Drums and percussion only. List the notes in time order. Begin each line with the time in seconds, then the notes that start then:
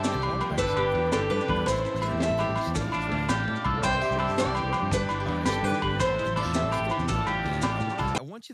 0.04 snare, ride, maracas
0.22 ride, low agogo
0.40 ride, low agogo, maracas
0.58 kick, ride, maracas
0.76 ride, low agogo, maracas
0.95 ride
1.12 snare, ride, low agogo, maracas
1.31 ride
1.40 maracas
1.48 kick, ride, low agogo
1.66 kick, ride, low agogo, maracas
1.77 maracas
1.85 ride, maracas
1.96 maracas
2.02 ride, low agogo
2.20 snare, ride, maracas
2.39 ride, low agogo, maracas
2.56 ride, low agogo, maracas
2.75 kick, ride, maracas
2.92 ride, low agogo, maracas
3.11 ride
3.29 snare, ride, low agogo, maracas
3.48 ride
3.56 maracas
3.64 kick, ride, low agogo
3.83 kick, ride, low agogo, maracas
3.93 maracas
4.01 ride, maracas
4.12 maracas
4.19 ride, low agogo
4.38 snare, ride, maracas
4.55 ride, low agogo, maracas
4.73 ride, low agogo, maracas
4.91 kick, ride, maracas
5.09 ride, low agogo, maracas
5.28 ride
5.46 snare, ride, low agogo, maracas
5.64 ride
5.74 maracas
5.82 kick, ride, low agogo
6.00 kick, ride, low agogo, maracas
6.19 ride, maracas
6.26 maracas
6.36 ride, low agogo, maracas
6.54 snare, ride, maracas
6.72 ride, low agogo, maracas
6.89 ride, low agogo, maracas
6.99 maracas
7.08 kick, ride, maracas
7.27 ride, low agogo, maracas
7.45 ride
7.53 maracas
7.62 snare, ride, low agogo, maracas
7.80 ride, maracas
7.90 maracas
7.98 kick, ride, low agogo, maracas
8.08 maracas